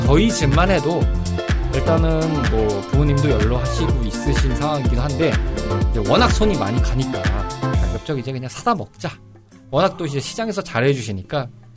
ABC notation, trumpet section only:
X:1
M:4/4
L:1/16
Q:"Swing 16ths" 1/4=125
K:F
V:1 name="Trumpet section"
z12 z3 A | z3 A A z4 c z3 d3 | z12 z3 A | z3 A A z8 A z c |
z16 |]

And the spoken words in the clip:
저희 집만 해도 일단은 뭐 부모님도 연로하시고 있으신 상황이기도 한데 이제 워낙 손이 많이 가니까 가급적 이제 그냥 사다 먹자. 워낙 또 이제 시장에서 잘해주시니까